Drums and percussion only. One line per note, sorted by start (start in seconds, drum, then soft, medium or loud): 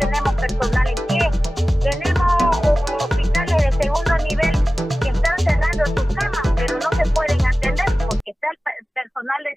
0.02 closed hi-hat medium
0.15 shekere medium
0.25 kick loud
0.25 cross-stick medium
0.25 shekere medium
0.38 low woodblock medium
0.38 shekere soft
0.49 closed hi-hat loud
0.62 cross-stick medium
0.62 shekere medium
0.73 kick loud
0.73 shekere medium
0.86 low woodblock medium
0.86 shekere soft
0.97 closed hi-hat medium
1.09 mid tom medium
1.09 low woodblock medium
1.09 shekere medium
1.20 kick loud
1.20 cross-stick medium
1.20 closed hi-hat soft
1.20 shekere medium
1.33 shekere soft
1.44 closed hi-hat medium
1.57 shekere medium
1.68 kick loud
1.68 shekere medium
1.81 shekere soft
1.92 closed hi-hat medium
2.05 shekere medium
2.16 kick loud
2.16 cross-stick medium
2.16 shekere medium
2.29 shekere soft
2.40 closed hi-hat loud
2.40 low woodblock medium
2.52 cross-stick medium
2.52 shekere medium
2.63 kick loud
2.63 shekere medium
2.76 low woodblock medium
2.76 shekere soft
2.87 closed hi-hat medium
2.99 low woodblock medium
2.99 shekere medium
3.11 kick loud
3.11 cross-stick medium
3.11 shekere medium
3.24 shekere soft
3.35 closed hi-hat medium
3.48 shekere medium
3.59 kick loud
3.59 shekere medium
3.72 shekere soft
3.83 closed hi-hat medium
3.95 shekere medium
4.06 kick loud
4.06 cross-stick medium
4.06 shekere medium
4.19 low woodblock medium
4.19 shekere soft
4.30 closed hi-hat medium
4.43 cross-stick medium
4.43 shekere medium
4.54 kick loud
4.54 shekere medium
4.66 low woodblock medium
4.66 shekere soft
4.78 closed hi-hat medium
4.91 mid tom medium
4.91 low woodblock medium
4.91 shekere medium
5.02 kick loud
5.02 cross-stick medium
5.02 shekere medium
5.14 shekere soft
5.25 closed hi-hat medium
5.38 shekere medium
5.49 kick loud
5.49 shekere medium
5.63 shekere soft
5.73 closed hi-hat medium
5.85 shekere medium
5.97 kick loud
5.97 cross-stick medium
5.97 shekere medium
6.10 shekere soft
6.21 closed hi-hat medium
6.21 low woodblock soft
6.33 cross-stick medium
6.33 shekere medium
6.44 kick loud
6.44 shekere medium
6.57 low woodblock medium
6.57 shekere soft
6.68 closed hi-hat medium
6.81 low woodblock medium
6.81 shekere medium
6.92 kick loud
6.92 cross-stick medium
6.92 shekere medium
7.04 shekere soft
7.16 closed hi-hat medium
7.29 shekere medium
7.39 kick loud
7.39 shekere medium
7.52 shekere soft
7.63 closed hi-hat medium
7.77 shekere medium
7.87 kick loud
7.87 cross-stick medium
7.87 shekere medium
7.99 low woodblock medium
7.99 shekere soft
8.11 closed hi-hat medium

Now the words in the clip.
personal en pie. Tenemos hospitales de segundo nivel que están cerrando sus camas, pero no se pueden atender porque está el personal de